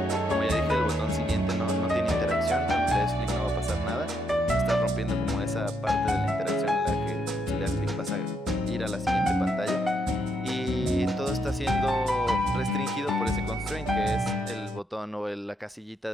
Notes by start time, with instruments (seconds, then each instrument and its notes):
Already playing: upright bass F#2, nylon-string guitar D#3 A3 C#4 G#4, violin section A3 D#4 G#4 C#5
0.09 grand piano A4, tine electric piano D#5, cross-stick, closed hi-hat, shaker
0.29 nylon-string guitar A3 C#4 G#4, grand piano C#5, kick, closed hi-hat, shaker
0.49 upright bass D#2, nylon-string guitar D#3 A3 C#4 G#4, grand piano D#5, kick, closed hi-hat, shaker
0.69 grand piano B4, closed hi-hat, shaker
0.89 cross-stick, closed hi-hat, shaker
1.08 nylon-string guitar A3 C#4 G#4, kick, closed hi-hat, shaker
1.28 upright bass F#2, nylon-string guitar D#3, kick, closed hi-hat, shaker
1.49 cross-stick, closed hi-hat, shaker
1.68 nylon-string guitar A3 C#4 G#4, tine electric piano C#5, closed hi-hat, shaker
1.89 grand piano D#5, kick, closed hi-hat, shaker
2.08 upright bass E2, nylon-string guitar E3 A3 D4 F#4, violin section F#4 D5, grand piano D5, kick, cross-stick, closed hi-hat, shaker
2.28 grand piano E5, closed hi-hat, shaker
2.47 tine electric piano E5, grand piano F#5, closed hi-hat, shaker
2.68 nylon-string guitar A3 D4 F#4, grand piano G5, kick, cross-stick, closed hi-hat, shaker
2.88 upright bass B1, nylon-string guitar B2, grand piano G#5, kick, closed hi-hat, shaker
3.08 closed hi-hat, shaker
3.28 nylon-string guitar A3 D4 F#4, cross-stick, closed hi-hat, shaker
3.48 kick, closed hi-hat, shaker
3.68 upright bass E2, nylon-string guitar E3, kick, closed hi-hat, shaker
3.87 nylon-string guitar A3 D4 F#4, closed hi-hat, shaker
4.08 cross-stick, closed hi-hat, shaker
4.28 grand piano D5, kick, closed hi-hat, shaker
4.48 upright bass B1, nylon-string guitar B2 A3 D4 F#4, grand piano E5, kick, closed hi-hat, shaker
4.68 grand piano D5, cross-stick, closed hi-hat, shaker
4.88 closed hi-hat, shaker
5.08 nylon-string guitar E3 G#3 C#4, kick, closed hi-hat, shaker
5.28 upright bass A1, nylon-string guitar C#3, kick, cross-stick, closed hi-hat, shaker
5.48 tine electric piano C#5, closed hi-hat, shaker
5.68 closed hi-hat, shaker
5.87 nylon-string guitar E3 G#3 C#4, grand piano G#5, kick, cross-stick, shaker
6.08 upright bass G#1, nylon-string guitar C#3, grand piano F#5, kick, closed hi-hat, shaker
6.28 grand piano E5, closed hi-hat, shaker
6.47 nylon-string guitar E3 G#3 C#4, tine electric piano G#4, grand piano E5, cross-stick, closed hi-hat, shaker
6.67 grand piano G#5, closed hi-hat, shaker
6.87 upright bass A1, nylon-string guitar C#3 E3 G#3 C#4, kick, closed hi-hat, shaker
7.07 closed hi-hat, shaker
7.27 tine electric piano B4, cross-stick, closed hi-hat, shaker
7.46 nylon-string guitar E3 G#3 C#4, kick, closed hi-hat, shaker
7.67 upright bass G#1, nylon-string guitar C#3, kick, closed hi-hat, shaker
7.87 cross-stick, closed hi-hat, shaker
8.07 nylon-string guitar E3 G#3 C#4, closed hi-hat, shaker
8.27 closed hi-hat, shaker
8.46 upright bass A1, nylon-string guitar A2 F#3 C4 D#4, tine electric piano C5, kick, cross-stick, closed hi-hat, shaker
8.66 closed hi-hat, shaker
8.86 closed hi-hat, shaker
9.07 nylon-string guitar F#3 C4 D#4, grand piano G5, kick, cross-stick, shaker
9.26 upright bass F#2, nylon-string guitar A2, grand piano F#5, kick, closed hi-hat, shaker
9.47 grand piano E5, closed hi-hat, shaker
9.67 nylon-string guitar F#3 C4 D#4, grand piano D#5, cross-stick, closed hi-hat, shaker
9.86 grand piano F#5, closed hi-hat, shaker
10.07 upright bass A1, nylon-string guitar A2 F#3 C4 D#4, kick, closed hi-hat, shaker
10.26 closed hi-hat, shaker
10.46 cross-stick, closed hi-hat, shaker
10.66 nylon-string guitar F#3 C4 D#4, kick, closed hi-hat, shaker
10.86 upright bass F#2, nylon-string guitar A2, tine electric piano D#5, kick, closed hi-hat, shaker
11.02 tine electric piano F#5, shaker
11.07 cross-stick, closed hi-hat
11.26 upright bass B1, nylon-string guitar G3 A3 D#4, closed hi-hat, shaker
11.47 kick, closed hi-hat, shaker
11.66 upright bass A1, nylon-string guitar A2 G3 D4 F#4, flute section E5, grand piano G5, kick, cross-stick, closed hi-hat, shaker
11.87 flute section F#5, grand piano A5, closed hi-hat, shaker
12.06 tine electric piano B4, flute section G5, grand piano B5, closed hi-hat, shaker
12.27 nylon-string guitar G3 D4, flute section G5, grand piano B5, kick, cross-stick, closed hi-hat, shaker
12.47 upright bass B1, nylon-string guitar A2, kick, closed hi-hat, shaker
12.67 nylon-string guitar G3 D4, closed hi-hat, shaker
12.86 cross-stick, closed hi-hat, shaker
13.07 nylon-string guitar G3 D4 F#4, flute section F#5, grand piano A5, closed hi-hat, shaker
13.27 upright bass A1, nylon-string guitar A2 G3 D4 F#4, kick, closed hi-hat, shaker
13.46 closed hi-hat, shaker
13.66 cross-stick, closed hi-hat, shaker
13.86 nylon-string guitar G3 D4, tine electric piano D5, flute section E5, grand piano G5, kick, closed hi-hat, shaker
14.06 upright bass B1, nylon-string guitar A2, kick, closed hi-hat, shaker
14.26 nylon-string guitar G3 D4, cross-stick, closed hi-hat, shaker
14.46 closed hi-hat, shaker
14.66 closed hi-hat, shaker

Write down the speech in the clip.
como ya dije, el botón siguiente no, no tiene interacción, aunque le des clic no va a pasar nada estás rompiendo como esa parte de la interacción en la que si le das clic vas a ir a la siguiente pantalla. Y todo está siendo restringido por ese constraint, que es el botón o la casillita